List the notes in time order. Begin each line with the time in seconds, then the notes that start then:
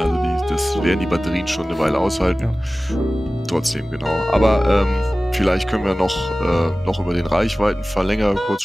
Already playing: G#4 F#5
0.03 C#2 B4 D#5
0.11 F#4
0.43 G#4
0.75 E3 G#3 B3
0.79 D#4 F#4 D#5
1.54 E4
1.86 C#2
2.20 C2 D4 E5
2.89 E3 A#3
2.94 C4 D4
3.00 G4
3.26 A#1
4.05 A#4
4.34 B1 F#3 B3 C#4 D#4 D#5
4.39 G#4 C#5
4.77 A#4
5.13 F#4
5.79 C#2 A#4
6.16 C2
6.52 F#1
8.33 B4, muted upright bass stroke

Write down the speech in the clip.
Also die, das werden die Batterien schon eine Weile aushalten. Ja. Trotzdem, genau. Aber ähm, vielleicht können wir noch, äh, noch über den Reichweitenverlängerer kurz